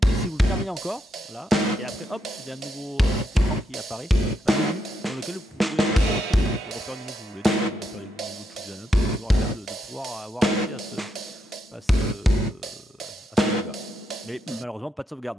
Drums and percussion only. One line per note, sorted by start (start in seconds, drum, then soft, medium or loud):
0.02 kick loud
0.02 open hi-hat medium
0.40 kick medium
0.40 open hi-hat soft
0.77 open hi-hat medium
1.14 open hi-hat medium
1.51 snare medium
1.51 open hi-hat medium
1.88 open hi-hat medium
2.25 open hi-hat medium
2.62 open hi-hat medium
3.00 kick medium
3.00 open hi-hat medium
3.36 kick medium
3.36 open hi-hat medium
3.74 open hi-hat medium
4.11 kick medium
4.11 open hi-hat medium
4.48 snare loud
4.48 open hi-hat medium
4.85 open hi-hat medium
5.04 snare soft
5.22 open hi-hat medium
5.60 snare medium
5.79 snare medium
5.96 kick loud
5.96 open hi-hat medium
5.96 crash medium
6.34 kick medium
6.34 open hi-hat medium
6.71 open hi-hat medium
7.08 open hi-hat medium
7.45 snare loud
7.45 open hi-hat medium
7.82 open hi-hat medium
8.19 open hi-hat medium
8.56 open hi-hat medium
8.93 kick loud
8.93 open hi-hat medium
9.30 kick medium
9.30 open hi-hat medium
9.68 open hi-hat medium
10.04 open hi-hat medium
10.41 snare loud
10.41 open hi-hat medium
10.79 open hi-hat medium
10.98 snare soft
11.15 open hi-hat medium
11.52 open hi-hat medium
11.89 kick loud
11.89 open hi-hat medium
12.26 kick medium
12.26 open hi-hat medium
12.63 open hi-hat medium
13.00 open hi-hat medium
13.37 snare loud
13.37 open hi-hat medium
13.74 open hi-hat medium
14.10 open hi-hat medium
14.48 open hi-hat medium